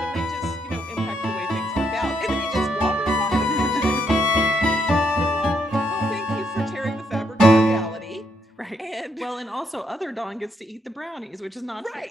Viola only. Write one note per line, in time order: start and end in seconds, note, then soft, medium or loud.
0.00 0.55 B4 medium
0.98 1.73 C#5 medium
1.76 2.53 E5 medium
2.55 3.31 D5 medium
3.32 4.08 B4 medium
4.10 4.92 E5 loud
4.91 5.72 D5 medium
5.72 6.96 C#5 medium
7.40 7.70 E4 medium